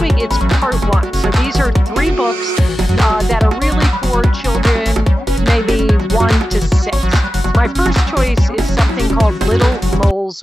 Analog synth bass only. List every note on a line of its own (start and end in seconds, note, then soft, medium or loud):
0.31 0.38 A1 medium
0.41 0.48 A1 medium
0.72 0.79 F#1 loud
0.82 0.89 F#1 medium
1.13 1.20 F#1 loud
1.24 1.31 F#1 medium
1.55 1.62 A1 medium
1.65 1.72 A1 medium
1.96 2.03 F#1 medium
2.06 2.13 F#1 medium
2.79 2.86 F#1 loud
2.89 2.96 F#2 medium
3.20 3.27 F#1 loud
3.31 3.38 F#1 medium
3.62 3.69 A1 medium
3.72 3.79 A1 medium
4.03 4.10 F#1 loud
4.13 4.20 F#1 medium
4.44 4.51 F#1 loud
4.55 4.62 F#1 medium
4.86 4.93 A1 medium
4.96 5.03 A1 medium
5.27 5.34 F#1 medium
5.37 5.45 F#1 medium
5.68 5.76 F#1 loud
5.79 5.86 F#1 medium
6.10 6.17 F#1 loud
6.20 6.27 F#2 medium
6.51 6.58 F#1 loud
6.62 6.69 F#1 medium
6.93 7.00 A1 medium
7.03 7.10 A1 medium
7.34 7.41 F#1 medium
7.44 7.51 F#1 medium
7.75 7.82 F#1 loud
7.86 7.93 F#1 medium
8.17 8.24 A1 loud
8.27 8.34 A1 medium
8.58 8.65 F#1 medium
8.68 8.76 F#1 medium
9.00 9.07 E1 loud
9.10 9.17 E1 medium
9.41 9.48 F#1 loud
9.51 9.58 F#2 medium
9.82 9.89 F#1 loud
9.93 10.00 F#1 medium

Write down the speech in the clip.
week it's part one. So these are three books uh, that are really for children maybe one to six. My first choice is something called Little Mole's